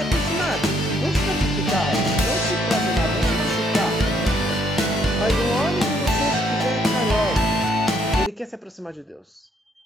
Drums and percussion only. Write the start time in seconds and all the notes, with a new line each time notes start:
0.12 kick, open hi-hat
0.51 snare
0.63 snare, open hi-hat
1.15 kick, open hi-hat
1.41 kick
1.68 snare
1.93 snare
2.06 snare
2.19 kick, crash
2.45 snare
2.71 snare, open hi-hat
2.97 kick
3.23 kick, open hi-hat
3.75 snare, open hi-hat
4.01 kick
4.26 kick, open hi-hat
4.78 snare, open hi-hat
5.04 kick
5.30 kick, open hi-hat
5.81 snare, open hi-hat
6.07 kick, crash
6.60 snare
6.85 snare, open hi-hat
7.10 kick
7.36 kick, open hi-hat
7.88 snare, open hi-hat
8.14 kick